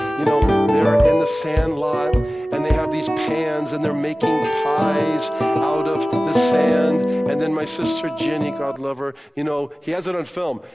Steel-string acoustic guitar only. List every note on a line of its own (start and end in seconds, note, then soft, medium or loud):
0.00 0.38 A2 medium
0.00 0.24 G4 loud
0.23 0.98 E4 medium
0.23 0.44 A4 medium
0.43 0.79 G2 medium
0.49 0.64 G4 medium
0.68 0.84 A4 medium
0.82 1.01 A2 medium
0.82 1.02 D5 medium
1.01 1.53 B2 medium
1.01 2.16 B4 loud
1.58 2.10 D#3 medium
1.93 3.06 F#4 medium
2.16 2.67 B2 medium
2.52 3.26 D#4 medium
2.71 3.23 D#3 medium
3.07 3.25 F#4 soft
3.28 3.80 E2 medium
3.28 4.22 E4 soft
3.84 4.37 G3 medium
4.21 4.44 B3 soft
4.21 4.80 A4 medium
4.42 4.95 E2 medium
4.42 5.38 G4 medium
4.78 4.99 G3 soft
4.78 5.55 E4 medium
5.00 5.52 G3 medium
5.40 6.33 G4 medium
5.55 6.08 E2 medium
5.55 5.95 E4 medium
5.95 6.12 E4 soft
6.12 6.50 G3 medium
6.12 6.88 E4 medium
6.35 7.47 B3 medium
6.51 7.26 G3 medium
6.69 7.22 E2 medium
7.26 7.79 G3 medium
7.62 7.82 E4 soft
7.82 8.35 E2 medium
7.82 8.19 E4 medium
8.20 8.76 E4 soft
8.40 8.76 G3 medium